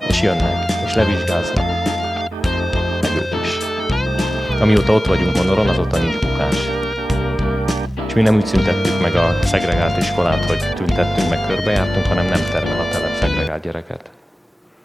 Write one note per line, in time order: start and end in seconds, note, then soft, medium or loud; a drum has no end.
0.00 0.11 A#3 medium
0.00 0.11 D4 medium
0.00 0.12 E4 medium
0.00 0.12 D#5 medium
0.10 0.25 F2 medium
0.10 0.30 F3 medium
0.10 0.30 C4 medium
0.10 0.30 D#4 medium
0.10 0.30 A4 medium
0.10 1.02 F5 medium
0.10 kick loud
0.10 closed hi-hat medium
0.26 muted fingered electric bass stroke soft
0.39 0.94 F2 medium
0.39 0.56 F3 medium
0.39 0.66 A3 medium
0.39 0.56 C4 medium
0.39 0.66 D#4 medium
0.39 0.56 D#4 medium
0.39 0.66 G4 medium
0.39 0.55 A4 medium
0.39 kick medium
0.56 muted clean electric guitar stroke soft
0.69 0.95 A3 medium
0.69 0.96 D#4 medium
0.69 0.96 G4 medium
0.69 muted clean electric guitar stroke soft
0.69 snare loud
0.69 closed hi-hat medium
0.86 muted clean electric guitar stroke soft
0.98 1.39 F2 medium
0.98 1.14 F3 medium
0.98 1.24 A3 medium
0.98 1.15 C4 medium
0.98 1.24 D#4 medium
0.98 1.14 D#4 medium
0.98 1.25 G4 medium
0.98 1.14 A4 medium
0.98 1.53 C5 medium
1.15 muted clean electric guitar stroke soft
1.28 1.53 A3 medium
1.28 1.53 D#4 medium
1.28 1.54 F4 medium
1.28 closed hi-hat medium
1.44 muted fingered electric bass stroke soft
1.44 muted clean electric guitar stroke soft
1.57 2.40 F2 medium
1.57 1.72 F3 medium
1.57 1.95 A3 medium
1.57 1.73 C4 medium
1.57 1.95 D#4 medium
1.57 1.73 D#4 medium
1.57 1.96 A4 medium
1.57 1.72 A4 medium
1.57 2.16 F5 medium
1.57 kick medium
1.73 muted clean electric guitar stroke soft
1.86 2.02 F3 medium
1.86 2.01 C4 medium
1.86 2.01 D#4 medium
1.86 2.00 A4 medium
1.86 snare loud
1.86 closed hi-hat soft
2.02 2.27 A3 medium
2.02 2.27 D#4 medium
2.02 2.27 G4 medium
2.02 muted clean electric guitar stroke soft
2.15 2.25 F5 medium
2.15 muted clean electric guitar stroke soft
2.31 3.19 A3 medium
2.31 3.19 D#4 medium
2.31 3.20 G4 medium
2.44 2.71 F2 medium
2.44 2.63 F3 medium
2.44 2.63 C4 medium
2.44 2.63 D#4 medium
2.44 2.63 A4 medium
2.44 2.99 C5 medium
2.44 kick loud
2.44 closed hi-hat medium
2.73 3.86 F2 medium
2.73 2.89 F3 medium
2.73 2.89 C4 soft
2.73 2.89 D#4 medium
2.73 2.88 A4 medium
2.73 kick medium
2.90 muted clean electric guitar stroke soft
3.03 3.34 C5 medium
3.03 muted clean electric guitar stroke soft
3.03 snare loud
3.03 closed hi-hat medium
3.19 muted clean electric guitar stroke soft
3.31 3.47 F3 medium
3.31 3.95 A3 medium
3.31 3.48 C4 medium
3.31 3.95 D#4 medium
3.31 3.47 D#4 medium
3.31 3.95 G4 medium
3.31 3.47 A4 medium
3.31 3.60 A4 medium
3.48 muted clean electric guitar stroke soft
3.61 3.92 A4 medium
3.61 closed hi-hat medium
3.77 muted clean electric guitar stroke soft
3.90 4.44 C2 medium
3.90 4.06 F3 medium
3.90 4.05 C4 medium
3.90 4.05 D#4 medium
3.90 4.04 A4 medium
3.90 4.56 C5 medium
3.90 kick medium
4.05 4.77 A3 medium
4.05 4.77 D#4 medium
4.05 4.78 G4 medium
4.05 muted clean electric guitar stroke soft
4.18 4.34 F3 medium
4.18 4.34 C4 medium
4.18 4.34 D#4 medium
4.18 4.33 A4 medium
4.18 snare loud
4.18 closed hi-hat medium
4.34 muted clean electric guitar stroke soft
4.48 4.63 C2 medium
4.48 muted clean electric guitar stroke soft
4.56 4.79 A#4 medium
4.64 muted fingered electric bass stroke soft
4.76 4.91 C2 medium
4.76 4.95 C3 medium
4.76 4.96 G3 medium
4.76 4.96 A#3 medium
4.76 4.96 E4 medium
4.76 5.08 A#4 medium
4.76 kick loud
4.76 closed hi-hat medium
4.93 muted fingered electric bass stroke soft
5.06 5.61 C2 medium
5.06 5.22 C3 medium
5.06 5.22 G3 medium
5.06 5.32 A#3 medium
5.06 5.21 A#3 medium
5.06 5.32 D4 medium
5.06 5.32 E4 medium
5.06 5.20 E4 medium
5.06 5.67 A#4 medium
5.06 kick medium
5.22 muted clean electric guitar stroke soft
5.35 5.61 A#3 medium
5.35 5.61 D4 medium
5.35 5.61 E4 medium
5.35 muted clean electric guitar stroke soft
5.35 snare loud
5.35 closed hi-hat medium
5.51 muted clean electric guitar stroke soft
5.64 6.05 C2 medium
5.64 5.80 C3 medium
5.64 5.81 G3 medium
5.64 5.90 A#3 medium
5.64 5.80 A#3 medium
5.64 5.90 D4 medium
5.64 5.79 E4 medium
5.64 5.90 G4 medium
5.64 5.75 C5 medium
5.81 muted clean electric guitar stroke soft
5.93 6.19 A#3 medium
5.93 6.19 D4 medium
5.93 6.20 E4 medium
5.93 7.66 A#4 medium
5.93 closed hi-hat medium
6.10 muted clean electric guitar stroke soft
6.22 7.06 C2 medium
6.22 6.38 C3 medium
6.22 6.39 G3 medium
6.22 6.61 A#3 medium
6.22 6.39 A#3 medium
6.22 6.61 D4 medium
6.22 6.61 E4 medium
6.22 6.38 E4 medium
6.22 kick medium
6.39 muted clean electric guitar stroke soft
6.52 6.68 C3 medium
6.52 6.68 G3 medium
6.52 6.68 A#3 medium
6.52 6.67 E4 medium
6.52 snare loud
6.52 closed hi-hat medium
6.68 6.92 A#3 medium
6.68 6.93 D4 medium
6.68 6.93 G4 medium
6.68 muted clean electric guitar stroke soft
6.82 muted clean electric guitar stroke soft
6.97 7.85 A#3 medium
6.97 7.85 D4 medium
6.97 7.85 G4 loud
7.10 7.36 C2 medium
7.10 7.29 C3 medium
7.10 7.29 G3 medium
7.10 7.29 A#3 medium
7.10 7.30 E4 medium
7.10 kick loud
7.10 closed hi-hat medium
7.39 8.52 C2 medium
7.39 7.55 C3 medium
7.39 7.55 G3 medium
7.39 7.54 A#3 medium
7.39 7.53 E4 medium
7.39 kick medium
7.55 muted clean electric guitar stroke soft
7.68 muted clean electric guitar stroke soft
7.68 snare loud
7.68 closed hi-hat medium
7.84 muted clean electric guitar stroke soft
7.97 8.13 C3 medium
7.97 8.14 G3 medium
7.97 8.61 A#3 medium
7.97 8.13 A#3 medium
7.97 8.61 D4 medium
7.97 8.12 E4 loud
7.97 8.61 E4 medium
8.13 muted clean electric guitar stroke soft
8.26 closed hi-hat medium
8.43 muted clean electric guitar stroke soft
8.55 9.10 G2 medium
8.55 8.72 C3 soft
8.55 8.71 G3 soft
8.55 8.71 A#3 medium
8.55 8.70 E4 medium
8.55 9.17 A#4 medium
8.55 kick medium
8.71 9.43 A#3 medium
8.71 9.43 D4 medium
8.71 9.44 E4 medium
8.71 muted clean electric guitar stroke soft
8.85 9.01 C3 medium
8.85 9.00 G3 medium
8.85 9.00 A#3 medium
8.85 8.99 E4 medium
8.85 snare loud
8.85 closed hi-hat medium
9.00 muted clean electric guitar stroke soft
9.13 9.28 A1 medium
9.13 9.46 C5 medium
9.13 muted clean electric guitar stroke soft
9.29 9.42 G1 medium
9.42 9.57 G1 medium
9.42 9.61 G2 medium
9.42 9.61 F3 medium
9.42 9.62 B3 medium
9.42 9.62 D4 medium
9.42 10.32 F5 medium
9.42 kick loud
9.42 closed hi-hat medium
9.59 muted fingered electric bass stroke soft
9.59 snare soft
9.71 10.27 G1 medium
9.71 9.88 G2 medium
9.71 9.88 F3 medium
9.71 9.98 A3 medium
9.71 9.87 B3 medium
9.71 9.98 B3 medium
9.71 9.86 D4 medium
9.71 9.99 F4 medium
9.71 kick medium
9.88 muted clean electric guitar stroke soft
10.01 10.27 A3 medium
10.01 10.27 B3 medium
10.01 10.28 F4 medium
10.01 muted clean electric guitar stroke soft
10.01 snare loud
10.01 closed hi-hat medium
10.16 muted clean electric guitar stroke soft
10.30 10.72 G1 medium
10.30 10.46 G2 medium
10.30 10.46 F3 medium
10.30 10.56 A3 medium
10.30 10.46 B3 medium
10.30 10.57 B3 medium
10.30 10.45 D4 medium
10.30 10.57 F4 medium
10.30 10.59 D#5 medium
10.46 muted clean electric guitar stroke soft
10.46 snare soft
10.60 10.86 A3 medium
10.60 10.86 B3 medium
10.60 10.86 G4 medium
10.60 10.70 D5 medium
10.60 closed hi-hat medium
10.75 muted clean electric guitar stroke soft
10.75 muted fingered electric bass stroke soft
10.87 11.72 G1 medium
10.87 11.04 G2 medium
10.87 11.04 F3 medium
10.87 11.28 A3 medium
10.87 11.04 B3 medium
10.87 11.28 B3 medium
10.87 11.03 D4 medium
10.87 11.28 F4 medium
10.87 11.50 F5 medium
10.87 kick medium
11.04 muted clean electric guitar stroke soft
11.18 11.34 G2 medium
11.18 11.34 F3 medium
11.18 11.33 B3 medium
11.18 11.33 D4 medium
11.18 snare loud
11.18 closed hi-hat medium
11.34 11.59 A3 medium
11.34 11.59 B3 medium
11.34 11.60 G4 medium
11.34 muted clean electric guitar stroke soft
11.47 11.79 D#5 medium
11.47 muted clean electric guitar stroke soft
11.63 12.51 A3 medium
11.63 12.51 B3 medium
11.63 12.52 F4 medium
11.75 12.03 G1 medium
11.75 11.94 G2 medium
11.75 11.95 F3 medium
11.75 11.95 B3 medium
11.75 11.95 D4 medium
11.75 kick loud
11.75 closed hi-hat medium
11.80 12.62 D5 medium
12.05 13.18 G1 medium
12.05 12.21 G2 medium
12.05 12.21 F3 medium
12.05 12.21 B3 medium
12.05 12.20 D4 medium
12.05 kick medium
12.21 muted clean electric guitar stroke soft
12.34 muted clean electric guitar stroke soft
12.34 snare loud
12.34 closed hi-hat medium
12.50 muted clean electric guitar stroke soft
12.63 12.79 G2 medium
12.63 12.80 F3 medium
12.63 13.27 A3 medium
12.63 12.79 B3 medium
12.63 13.28 B3 medium
12.63 12.79 D4 medium
12.63 13.28 F4 medium
12.63 13.25 D5 medium
12.80 muted clean electric guitar stroke soft
12.93 closed hi-hat medium
13.09 muted clean electric guitar stroke soft
13.22 13.47 D2 medium
13.22 13.38 G2 medium
13.22 13.38 F3 medium
13.22 13.38 B3 medium
13.22 13.37 D4 medium
13.22 13.47 B4 medium
13.22 kick medium
13.38 13.47 A3 medium
13.38 13.47 B3 medium
13.38 13.47 G4 medium
13.38 muted clean electric guitar stroke soft